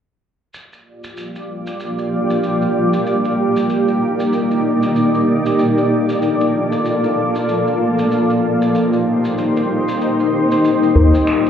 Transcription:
0.53 11.49 A#3 medium
0.53 3.03 F4 medium
0.53 5.55 G4 medium
0.53 3.03 D5 medium
0.53 shaker soft
0.73 shaker soft
1.04 shaker medium
1.17 shaker soft
1.36 shaker soft
1.67 shaker medium
1.80 shaker medium
1.98 shaker soft
2.30 shaker medium
2.43 shaker soft
2.62 shaker soft
2.93 shaker medium
3.06 5.56 D#4 medium
3.06 8.07 D5 medium
3.06 shaker medium
3.25 shaker soft
3.56 shaker medium
3.69 shaker soft
3.88 shaker soft
4.20 shaker medium
4.33 shaker medium
4.51 shaker soft
4.83 shaker medium
4.96 shaker soft
5.14 shaker soft
5.46 shaker medium
5.58 8.09 F4 medium
5.58 8.09 A4 medium
5.58 shaker soft
5.78 shaker soft
6.09 shaker medium
6.22 shaker medium
6.41 shaker soft
6.72 shaker medium
6.85 shaker medium
7.04 shaker soft
7.35 shaker medium
7.49 shaker medium
7.67 shaker soft
7.99 shaker medium
8.11 10.61 D#4 medium
8.11 10.61 G4 medium
8.11 10.61 C5 medium
8.11 shaker medium
8.30 shaker soft
8.62 shaker medium
8.75 shaker soft
8.93 shaker soft
9.25 shaker medium
9.38 shaker soft
9.57 shaker soft
9.88 shaker medium
10.01 shaker soft
10.20 shaker soft
10.51 shaker medium
10.64 11.49 F4 medium
10.64 11.49 G4 medium
10.64 11.49 D5 medium
10.64 shaker soft
10.83 shaker soft
10.96 djembe bass medium
11.13 djembe slap soft
11.13 shaker medium
11.27 finger snap medium
11.27 shaker soft
11.46 shaker soft

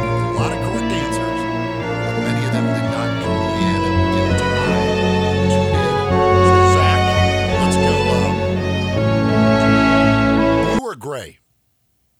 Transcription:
0.00 0.38 A#1 medium
0.00 0.38 A#2 medium
0.00 0.24 A#2 medium
0.00 0.35 F3 soft
0.00 0.35 A#3 soft
0.00 0.36 F4 medium
0.00 0.39 F4 medium
0.00 0.38 A#4 medium
0.00 0.37 C#5 medium
0.00 0.38 F5 medium
0.00 0.38 A#5 medium
0.00 0.71 G6 soft
0.00 2.14 D7 soft
0.36 3.21 A#1 medium
0.36 0.60 A#2 medium
0.36 3.21 A#2 medium
0.36 3.21 F3 medium
0.36 0.64 A#3 medium
0.36 3.21 A#3 medium
0.36 1.84 E4 medium
0.36 0.63 A#4 medium
0.36 3.21 A#4 medium
0.36 0.74 C#5 medium
0.36 1.79 E5 medium
0.36 3.21 A#5 medium
0.41 0.66 F2 medium
0.41 0.66 F3 medium
0.74 0.96 A#3 medium
0.74 1.11 D5 medium
1.09 1.31 A#2 medium
1.09 1.82 C#5 medium
1.44 1.66 A#2 medium
1.82 2.09 F2 medium
1.82 2.03 A#2 medium
1.82 2.09 F3 medium
1.82 2.07 A#3 medium
1.82 2.56 D4 medium
1.82 2.07 A#4 medium
1.82 2.54 D5 medium
1.82 2.53 F5 medium
2.17 2.39 A#3 medium
2.53 2.75 A#3 medium
2.53 3.23 C#4 medium
2.53 3.25 C#5 medium
2.53 2.90 E5 medium
2.88 3.10 A#2 medium
2.88 3.24 D5 medium
3.22 6.08 F#1 medium
3.22 6.07 F#1 medium
3.22 6.06 F#2 medium
3.22 3.46 F#2 medium
3.22 3.51 F#2 medium
3.22 6.06 F#3 medium
3.22 6.06 A3 medium
3.22 3.51 A3 medium
3.22 3.50 C#4 medium
3.22 4.32 E4 loud
3.22 3.49 A4 medium
3.22 3.59 C#5 medium
3.22 4.29 E5 medium
3.27 6.08 F#4 medium
3.27 6.08 C#5 medium
3.27 6.12 F#5 medium
3.58 3.82 F#3 medium
3.58 3.95 B4 medium
3.95 4.18 F#2 medium
3.95 4.30 C#5 medium
4.30 4.53 F#2 medium
4.30 4.70 B4 loud
4.30 5.38 D#5 medium
4.30 4.67 B5 medium
4.66 4.93 F#2 medium
4.66 4.89 F#2 medium
4.66 4.93 A3 medium
4.66 4.92 C#4 medium
4.66 4.92 A4 medium
4.66 5.76 A4 loud
4.66 5.74 A5 medium
5.03 5.24 F#3 medium
5.37 5.60 F#3 medium
5.37 5.74 C#5 medium
5.74 5.95 F#2 medium
5.74 6.11 G#4 loud
5.74 6.10 B4 medium
5.74 6.11 G#5 medium
6.08 8.92 F#1 medium
6.08 8.93 F#1 medium
6.08 8.92 F#2 medium
6.08 6.32 F#2 loud
6.08 6.36 F#2 medium
6.08 8.92 F#3 medium
6.08 6.36 A3 medium
6.08 8.93 A3 medium
6.08 6.36 C#4 medium
6.08 8.91 F#4 medium
6.08 7.24 F#4 loud
6.08 6.35 A4 medium
6.08 6.79 C#5 medium
6.08 8.92 C#5 medium
6.08 7.50 F#5 loud
6.08 8.92 A5 medium
6.46 6.67 F#3 medium
6.79 7.03 F#2 medium
6.79 7.52 D#5 loud
7.17 7.39 F#2 medium
7.17 9.28 B6 medium
7.51 7.74 F#2 medium
7.51 7.79 F#2 medium
7.51 7.79 A3 medium
7.51 7.79 C#4 medium
7.51 8.56 A4 loud
7.51 7.79 A4 medium
7.51 7.88 C#5 medium
7.51 8.60 A5 loud
7.88 8.11 F#3 medium
7.88 8.24 B4 medium
8.24 8.47 F#3 medium
8.24 8.60 C#5 medium
8.58 8.82 F#2 medium
8.58 8.94 D#5 medium
8.95 10.79 A1 medium
8.95 9.18 A2 loud
8.95 10.79 A2 medium
8.95 10.36 A2 medium
8.95 10.79 E3 medium
8.95 10.36 A3 medium
8.95 10.39 C#4 loud
8.95 10.79 C#4 medium
8.95 10.36 C#4 medium
8.95 10.79 E4 medium
8.95 10.36 A4 medium
8.95 10.79 C#5 medium
8.95 10.35 C#5 loud
8.95 9.32 C#5 medium
8.95 10.79 A5 medium
9.31 9.54 A3 medium
9.31 10.39 E5 medium
9.68 9.90 A2 medium
10.04 10.25 A2 medium
10.38 10.61 A2 medium
10.38 10.79 A2 medium
10.38 10.79 A3 medium
10.38 10.79 C#4 medium
10.38 10.79 E4 loud
10.38 10.79 A4 medium
10.38 10.74 C#5 medium
10.38 10.79 E5 medium
10.74 10.79 A3 medium

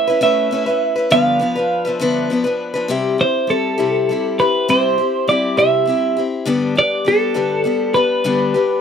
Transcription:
0.00 0.22 E5 medium
0.07 0.20 C#4 soft
0.07 0.21 E4 medium
0.07 0.22 B4 medium
0.21 0.50 A3 medium
0.21 0.51 C#4 medium
0.21 0.52 E4 medium
0.21 0.53 B4 medium
0.21 1.12 E5 medium
0.51 0.67 A3 medium
0.51 0.67 C#4 medium
0.51 0.67 E4 medium
0.51 0.65 B4 medium
0.66 0.98 C#4 soft
0.66 0.97 E4 soft
0.66 0.94 B4 medium
0.96 1.12 C#4 soft
0.96 1.12 E4 soft
0.96 1.11 B4 medium
1.10 1.41 G2 medium
1.10 1.41 D3 medium
1.10 1.38 F3 medium
1.10 1.40 B3 medium
1.10 1.41 D4 loud
1.10 1.41 B4 medium
1.10 1.88 F5 loud
1.39 1.55 F3 medium
1.39 1.56 B3 medium
1.39 1.55 D4 medium
1.39 1.54 B4 medium
1.55 1.88 F3 soft
1.55 1.86 B3 soft
1.55 1.85 D4 soft
1.55 1.84 B4 medium
1.85 2.00 F3 medium
1.85 2.00 B3 medium
1.85 2.01 D4 medium
1.85 2.00 B4 medium
1.85 2.27 E5 loud
2.00 2.30 G2 medium
2.00 2.31 D3 medium
2.00 2.29 F3 medium
2.00 2.30 B3 medium
2.00 2.31 D4 medium
2.00 2.31 B4 medium
2.30 2.45 F3 medium
2.30 2.45 B3 medium
2.30 2.44 D4 medium
2.30 2.43 B4 medium
2.44 2.76 F3 soft
2.44 2.75 B3 medium
2.44 2.74 D4 soft
2.44 2.72 B4 medium
2.74 2.89 F3 medium
2.74 2.90 B3 medium
2.74 2.90 D4 medium
2.74 2.89 B4 medium
2.88 3.19 C3 medium
2.88 3.20 G3 medium
2.88 3.20 C4 medium
2.88 3.19 E4 medium
2.88 3.17 G4 loud
3.18 3.48 C4 soft
3.18 3.49 E4 soft
3.18 3.49 G4 soft
3.18 3.51 C5 medium
3.47 3.78 G3 soft
3.47 3.78 C4 soft
3.47 3.78 E4 medium
3.47 3.77 G4 medium
3.47 4.42 A4 medium
3.78 4.10 C3 soft
3.78 4.08 G3 medium
3.78 4.09 C4 medium
3.78 4.09 E4 medium
3.78 4.08 G4 medium
4.09 4.39 G3 soft
4.09 4.40 C4 medium
4.09 4.40 E4 medium
4.09 4.38 G4 medium
4.39 4.68 C4 soft
4.39 4.68 E4 soft
4.39 4.69 G4 medium
4.39 4.67 B4 medium
4.68 4.98 C3 medium
4.68 4.98 G3 medium
4.68 4.98 C4 medium
4.68 4.98 E4 medium
4.68 4.97 G4 medium
4.68 5.29 C5 medium
4.98 5.28 C4 soft
4.98 5.28 E4 soft
4.98 5.28 G4 soft
5.28 5.57 G3 medium
5.28 5.58 C4 medium
5.28 5.57 E4 medium
5.28 5.56 G4 medium
5.28 5.58 D5 medium
5.57 5.88 C3 medium
5.57 5.84 G3 soft
5.57 5.86 C4 medium
5.57 5.87 E4 medium
5.57 5.87 G4 medium
5.57 6.21 E5 medium
5.86 6.16 G3 soft
5.86 6.17 C4 medium
5.86 6.17 E4 medium
5.86 6.15 G4 medium
6.17 6.47 C4 soft
6.17 6.47 E4 soft
6.17 6.47 G4 medium
6.45 6.76 G2 medium
6.45 6.76 D3 medium
6.45 6.76 G3 medium
6.45 6.77 B3 medium
6.45 6.76 D4 medium
6.45 6.74 G4 medium
6.75 7.03 G3 soft
6.75 7.05 B3 soft
6.75 7.06 D4 soft
6.75 7.06 G4 soft
6.75 7.05 D5 medium
7.05 7.35 G3 medium
7.05 7.34 B3 medium
7.05 7.34 D4 medium
7.05 7.33 G4 medium
7.05 7.99 A4 medium
7.34 7.66 G2 medium
7.34 7.66 D3 medium
7.34 7.63 G3 soft
7.34 7.64 B3 medium
7.34 7.65 D4 medium
7.34 7.65 G4 medium
7.64 7.94 G3 medium
7.64 7.95 B3 medium
7.64 7.94 D4 medium
7.64 7.93 G4 medium
7.94 8.23 G3 soft
7.94 8.24 B3 soft
7.94 8.25 D4 soft
7.94 8.24 G4 medium
7.94 8.80 B4 medium
8.24 8.54 G2 medium
8.24 8.55 D3 medium
8.24 8.54 G3 medium
8.24 8.55 B3 medium
8.24 8.54 D4 medium
8.24 8.53 G4 medium
8.54 8.80 G3 soft
8.54 8.80 B3 soft
8.54 8.80 D4 soft
8.54 8.80 G4 soft

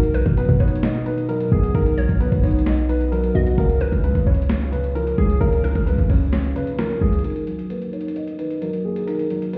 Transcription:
0.00 0.24 B1 loud
0.00 1.05 D#3 loud
0.00 0.35 A#4 medium
0.00 closed hi-hat medium
0.14 1.27 F#3 medium
0.14 0.36 B4 medium
0.14 closed hi-hat medium
0.26 0.48 B2 loud
0.26 kick medium
0.26 closed hi-hat medium
0.37 1.50 B3 medium
0.37 0.57 B4 medium
0.37 closed hi-hat medium
0.49 1.48 B2 loud
0.49 kick medium
0.49 closed hi-hat medium
0.60 1.75 D#4 medium
0.60 0.80 C#5 medium
0.60 kick medium
0.60 closed hi-hat soft
0.68 closed hi-hat medium
0.75 closed hi-hat medium
0.83 1.98 D#5 loud
0.83 snare loud
0.83 closed hi-hat medium
0.95 closed hi-hat medium
1.06 1.73 D#3 medium
1.06 1.26 B4 medium
1.06 closed hi-hat medium
1.18 closed hi-hat medium
1.29 1.96 F#3 medium
1.29 1.49 A#4 medium
1.29 closed hi-hat medium
1.40 closed hi-hat medium
1.52 1.74 B1 loud
1.52 2.19 B3 medium
1.52 1.72 G#4 medium
1.52 kick loud
1.63 closed hi-hat medium
1.75 2.08 B1 loud
1.75 2.88 D#3 medium
1.75 2.18 A#4 loud
1.75 kick loud
1.75 closed hi-hat medium
1.86 closed hi-hat medium
1.97 3.11 F#3 medium
1.97 2.19 C#5 medium
1.97 closed hi-hat medium
2.09 2.31 B1 loud
2.09 kick medium
2.09 closed hi-hat medium
2.20 3.33 B3 medium
2.20 2.40 B4 medium
2.20 closed hi-hat medium
2.32 3.31 B1 loud
2.32 kick medium
2.32 closed hi-hat medium
2.43 3.58 D#4 medium
2.43 2.63 C#5 medium
2.43 kick medium
2.43 closed hi-hat soft
2.43 open hi-hat medium
2.51 closed hi-hat medium
2.59 closed hi-hat medium
2.66 3.58 D#5 loud
2.66 snare loud
2.66 closed hi-hat medium
2.78 closed hi-hat medium
2.89 3.58 D#3 medium
2.89 3.09 B4 medium
2.89 closed hi-hat medium
3.01 closed hi-hat medium
3.12 3.58 F#3 loud
3.12 3.32 A#4 medium
3.12 closed hi-hat medium
3.24 closed hi-hat medium
3.35 3.57 B1 loud
3.35 3.58 B3 medium
3.35 3.55 F#4 medium
3.35 3.57 D#5 medium
3.47 closed hi-hat medium
3.58 3.91 C#2 loud
3.58 4.71 C#3 loud
3.58 4.01 A#4 medium
3.58 kick loud
3.58 closed hi-hat medium
3.69 closed hi-hat medium
3.81 4.94 F3 medium
3.81 4.03 B4 medium
3.81 closed hi-hat medium
3.92 4.14 C#2 loud
3.92 kick medium
3.92 closed hi-hat medium
4.04 5.17 G#3 medium
4.04 4.24 B4 medium
4.04 closed hi-hat medium
4.15 5.14 C#2 loud
4.15 kick medium
4.15 closed hi-hat medium
4.27 5.41 C#4 medium
4.27 4.46 C#5 medium
4.27 kick medium
4.27 closed hi-hat soft
4.34 closed hi-hat medium
4.42 closed hi-hat medium
4.49 5.64 C#5 loud
4.49 snare loud
4.49 closed hi-hat medium
4.61 closed hi-hat medium
4.72 5.40 C#3 medium
4.72 4.92 B4 medium
4.72 closed hi-hat medium
4.84 closed hi-hat medium
4.95 5.62 F3 loud
4.95 5.15 A#4 medium
4.95 closed hi-hat medium
5.07 closed hi-hat medium
5.18 5.40 C#2 loud
5.18 5.85 G#3 medium
5.18 5.38 G#4 medium
5.18 kick loud
5.30 closed hi-hat medium
5.41 5.74 C#2 loud
5.41 6.54 C#3 loud
5.41 5.84 A#4 loud
5.41 kick loud
5.41 closed hi-hat medium
5.53 closed hi-hat medium
5.64 6.77 F3 medium
5.64 5.86 A#4 medium
5.64 closed hi-hat medium
5.75 5.97 C#2 loud
5.75 kick medium
5.75 closed hi-hat medium
5.86 7.00 G#3 medium
5.86 6.06 B4 medium
5.86 closed hi-hat medium
5.98 6.53 C#2 loud
5.98 kick medium
5.98 closed hi-hat medium
6.10 7.24 C#4 medium
6.10 6.29 C#5 medium
6.10 kick loud
6.10 open hi-hat medium
6.33 7.24 C#5 loud
6.33 snare loud
6.33 closed hi-hat medium
6.44 closed hi-hat medium
6.56 7.24 C#3 medium
6.56 6.75 B4 medium
6.56 closed hi-hat medium
6.67 closed hi-hat medium
6.78 7.24 F3 medium
6.78 6.98 A#4 medium
6.78 snare loud
6.78 closed hi-hat medium
6.90 closed hi-hat medium
7.01 7.23 C#2 loud
7.01 7.24 G#3 medium
7.01 7.21 G#4 medium
7.01 kick loud
7.13 closed hi-hat medium
7.19 closed hi-hat medium
7.24 8.37 D#3 medium
7.24 7.67 A#4 medium
7.24 closed hi-hat medium
7.30 closed hi-hat soft
7.36 closed hi-hat medium
7.47 8.60 F#3 medium
7.47 closed hi-hat medium
7.59 closed hi-hat medium
7.70 8.83 A#3 medium
7.70 7.90 B4 medium
7.70 closed hi-hat medium
7.82 closed hi-hat soft
7.93 9.08 D#4 medium
7.93 8.13 C#5 medium
7.93 closed hi-hat soft
8.01 closed hi-hat medium
8.08 closed hi-hat medium
8.16 9.30 D#5 medium
8.16 closed hi-hat medium
8.27 closed hi-hat medium
8.39 9.06 D#3 medium
8.39 8.59 B4 medium
8.39 closed hi-hat medium
8.50 closed hi-hat medium
8.62 9.29 F#3 medium
8.62 8.82 A#4 medium
8.62 closed hi-hat medium
8.73 closed hi-hat medium
8.85 9.52 A#3 medium
8.85 9.04 G#4 medium
8.96 closed hi-hat medium
9.07 9.57 D#3 medium
9.07 9.50 A#4 loud
9.07 closed hi-hat medium
9.19 closed hi-hat medium
9.30 9.57 F#3 medium
9.30 closed hi-hat medium
9.42 closed hi-hat medium
9.53 9.57 A#3 medium
9.53 9.57 B4 medium
9.53 closed hi-hat medium

